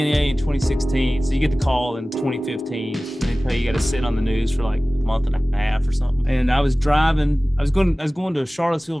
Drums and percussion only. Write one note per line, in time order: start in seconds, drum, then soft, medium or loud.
0.13 kick medium
0.13 closed hi-hat medium
0.62 kick medium
0.62 closed hi-hat medium
1.62 kick medium
1.62 closed hi-hat medium
2.12 closed hi-hat medium
2.94 snare medium
3.21 snare medium
3.21 closed hi-hat medium
3.50 snare medium
3.76 kick medium
3.76 snare medium
3.76 clap medium